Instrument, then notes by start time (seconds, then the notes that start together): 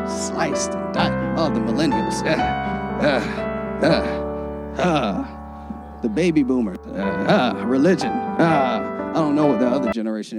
grand piano
Already playing: E2 G3 A3 B3 E5 F#5
0.10 E4
0.32 F#4
0.52 E4 D5
0.76 G3
0.96 C2 C5
1.22 E3
1.45 A3
1.69 E3
1.91 F#3 A5
2.18 E3
2.39 C#2 F#5
2.66 G3
2.89 A3
3.14 G3
3.37 A3 E5
3.66 G3
3.87 D2 F#3 A3 D4 D5
7.03 G2 B4
7.29 G3
7.54 B3
7.79 G3
8.01 A3 G5
8.27 G3
8.49 B3 E5
8.75 G3
8.99 D4
9.23 E4
9.42 D4 D5
9.66 G3
9.87 E2 E5